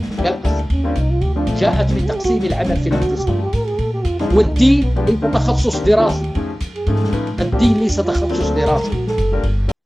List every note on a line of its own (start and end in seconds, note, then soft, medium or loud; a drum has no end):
0.02 snare soft
0.08 muted upright bass stroke soft
0.08 snare soft
0.18 0.44 E2 medium
0.18 0.31 G3 medium
0.18 0.32 A#3 medium
0.18 0.32 D4 medium
0.18 0.32 E4 medium
0.18 0.32 G4 medium
0.18 kick soft
0.18 ride medium
0.44 0.69 D2 medium
0.44 0.57 G3 medium
0.44 0.57 A#3 medium
0.44 0.58 D4 medium
0.44 0.58 E4 medium
0.44 0.58 A4 medium
0.44 kick soft
0.44 hi-hat pedal medium
0.44 ride medium
0.59 ride soft
0.70 0.95 D#2 medium
0.70 0.85 C#4 medium
0.70 kick soft
0.70 ride medium
0.84 0.94 G3 medium
0.84 0.94 A#3 medium
0.84 0.95 C4 medium
0.84 0.95 C#4 medium
0.84 0.99 D4 medium
0.84 0.95 F4 medium
0.95 1.21 C2 medium
0.95 1.12 D#4 medium
0.95 kick soft
0.95 hi-hat pedal medium
0.95 ride medium
1.11 1.23 F4 loud
1.21 1.46 D2 medium
1.21 1.35 G4 loud
1.21 kick soft
1.21 ride medium
1.36 1.60 F3 medium
1.36 1.60 A3 medium
1.36 1.61 C4 medium
1.36 1.50 D4 loud
1.36 1.61 D4 medium
1.36 1.61 F4 medium
1.47 1.72 A#1 medium
1.47 1.62 A3 medium
1.47 kick soft
1.47 hi-hat pedal medium
1.47 ride medium
1.62 1.72 F3 medium
1.62 1.76 F3 medium
1.62 1.72 A3 medium
1.62 1.72 C4 medium
1.62 1.72 D4 medium
1.62 1.72 F4 medium
1.73 1.98 C2 medium
1.73 1.88 G3 medium
1.73 kick soft
1.73 ride medium
1.88 2.02 C4 medium
1.88 snare soft
1.99 2.12 C#2 medium
1.99 2.09 F4 medium
1.99 kick soft
1.99 hi-hat pedal medium
1.99 ride medium
2.08 2.18 A4 loud
2.13 2.25 G4 loud
2.13 muted upright bass stroke soft
2.13 ride soft
2.24 2.49 D2 medium
2.24 2.34 F#4 loud
2.24 kick soft
2.24 ride medium
2.40 snare soft
2.50 2.60 A1 medium
2.50 kick soft
2.50 hi-hat pedal medium
2.50 ride medium
2.59 2.67 F#1 medium
2.64 2.75 D1 medium
2.64 2.78 C#4 medium
2.64 snare medium
2.64 ride soft
2.75 3.01 C2 medium
2.75 2.91 D4 medium
2.75 kick soft
2.75 ride medium
2.91 3.00 D#3 medium
2.91 3.01 A3 medium
2.91 3.01 C4 medium
2.91 3.01 D4 medium
2.91 3.04 D#4 medium
2.91 3.01 F#4 medium
2.91 snare soft
3.01 3.10 D#2 medium
3.01 3.17 F#4 loud
3.01 kick soft
3.01 hi-hat pedal soft
3.01 ride medium
3.10 3.18 D2 medium
3.17 3.26 C2 medium
3.17 3.30 G4 loud
3.27 3.52 G2 medium
3.27 3.41 F3 medium
3.27 3.41 A3 medium
3.27 3.41 A#3 soft
3.27 3.41 D4 medium
3.27 3.42 F4 medium
3.27 3.41 G4 medium
3.27 kick soft
3.27 ride medium
3.43 3.56 G4 loud
3.53 3.78 A2 medium
3.53 3.69 A#4 loud
3.53 kick soft
3.53 hi-hat pedal soft
3.53 ride medium
3.67 3.80 G#4 medium
3.67 ride soft
3.78 4.04 A#2 medium
3.78 3.93 A4 medium
3.78 kick soft
3.78 ride medium
3.94 4.06 G4 medium
4.04 4.29 F2 medium
4.04 4.19 F4 medium
4.04 kick soft
4.04 hi-hat pedal medium
4.04 ride medium
4.19 4.29 F3 medium
4.19 4.29 G#3 medium
4.19 4.29 C4 medium
4.19 4.30 D4 medium
4.19 4.32 D#4 loud
4.19 4.30 G#4 medium
4.19 snare soft
4.19 ride soft
4.30 4.55 D2 medium
4.30 4.43 F4 loud
4.30 kick soft
4.30 snare soft
4.30 ride medium
4.44 4.57 D#4 medium
4.44 kick medium
4.56 4.81 C2 medium
4.56 4.72 D4 medium
4.56 kick soft
4.56 hi-hat pedal medium
4.56 ride medium
4.70 4.81 C#4 medium
4.70 ride soft
4.81 5.06 B1 medium
4.81 4.91 B3 medium
4.81 kick soft
4.81 ride medium
4.96 5.06 F3 medium
4.96 5.06 G#3 medium
4.96 5.06 B3 medium
4.96 5.06 D4 medium
4.96 5.07 G4 medium
4.96 ride soft
5.07 5.32 D2 medium
5.07 kick soft
5.07 hi-hat pedal soft
5.07 ride medium
5.22 5.32 D#3 medium
5.22 5.32 A#3 medium
5.22 5.32 C4 medium
5.22 5.36 D4 medium
5.22 5.32 D4 medium
5.22 5.32 A#4 medium
5.32 5.58 C2 medium
5.32 5.59 D#4 medium
5.32 kick soft
5.32 ride medium
5.58 5.83 D#2 medium
5.58 kick soft
5.58 hi-hat pedal medium
5.58 ride medium
5.73 5.83 D#3 medium
5.73 5.83 A#3 medium
5.73 5.83 C4 medium
5.73 5.83 D4 medium
5.73 5.84 G4 medium
5.73 ride medium
5.84 6.08 D2 medium
5.84 kick soft
5.98 6.09 D#3 medium
5.98 6.09 A#3 medium
5.98 6.09 C4 medium
5.98 6.09 D4 medium
5.98 6.10 F4 medium
5.98 6.09 A4 medium
6.09 6.34 D#2 medium
6.09 6.35 G4 medium
6.09 kick soft
6.09 hi-hat pedal medium
6.09 ride medium
6.24 ride soft
6.35 6.60 F2 medium
6.35 6.49 F3 medium
6.35 6.49 A3 soft
6.35 6.49 C#4 medium
6.35 6.49 D#4 medium
6.35 6.50 G#4 medium
6.35 kick soft
6.35 ride medium
6.60 6.86 F#2 medium
6.60 kick soft
6.60 hi-hat pedal medium
6.60 ride medium
6.75 6.89 G#4 medium
6.75 ride soft
6.86 7.11 G#2 medium
6.86 7.10 F3 medium
6.86 7.11 A3 medium
6.86 7.11 C#4 medium
6.86 7.12 D#4 medium
6.86 7.12 G#4 medium
6.86 7.13 A4 medium
6.86 kick soft
6.86 ride medium
6.96 snare soft
7.04 snare soft
7.12 7.37 A2 medium
7.12 7.25 F3 medium
7.12 7.26 A3 medium
7.12 7.26 C#4 medium
7.12 7.26 D#4 medium
7.12 7.26 B4 medium
7.12 kick soft
7.12 hi-hat pedal soft
7.12 ride medium
7.27 ride soft
7.37 7.63 A#2 medium
7.37 7.52 F4 medium
7.37 kick soft
7.37 snare soft
7.37 ride medium
7.52 7.62 F3 medium
7.52 7.62 A#3 medium
7.52 7.63 C4 medium
7.52 7.63 D4 medium
7.52 7.91 G4 loud
7.52 7.63 G4 medium
7.52 kick soft
7.63 7.77 G2 medium
7.63 kick soft
7.63 hi-hat pedal medium
7.63 ride medium
7.78 muted upright bass stroke soft
7.78 ride soft
7.89 8.14 F2 medium
7.89 8.04 D4 medium
7.89 kick soft
7.89 ride medium
8.04 8.42 F4 medium
8.14 8.40 D#2 medium
8.14 kick soft
8.14 hi-hat pedal soft
8.14 ride medium
8.29 8.39 F#3 medium
8.29 8.40 A#3 medium
8.29 8.40 C4 medium
8.29 8.40 D4 medium
8.29 8.40 A4 medium
8.29 ride soft
8.40 8.66 D2 medium
8.40 8.54 F#3 medium
8.40 8.54 A#3 medium
8.40 8.54 C4 medium
8.40 8.55 D4 medium
8.40 8.55 A4 medium
8.40 kick soft
8.40 ride medium
8.56 8.95 A#4 loud
8.66 8.80 C2 medium
8.66 kick soft
8.66 hi-hat pedal medium
8.66 ride medium
8.75 snare soft
8.81 snare soft
8.81 ride soft
8.92 9.17 A#1 medium
8.92 9.07 F#4 medium
8.92 kick soft
8.92 ride medium
9.07 9.41 A4 loud
9.07 snare soft
9.18 9.43 F#1 medium
9.18 kick soft
9.18 hi-hat pedal medium
9.18 ride medium
9.32 9.42 G3 medium
9.32 9.42 A#3 medium
9.32 9.42 D4 medium
9.32 9.42 F4 medium
9.32 9.43 A#4 medium
9.43 9.68 G1 medium
9.43 kick soft
9.43 ride medium
9.68 9.72 G3 medium
9.68 9.72 A#3 medium
9.68 9.72 D4 medium
9.68 hi-hat pedal medium
9.68 ride medium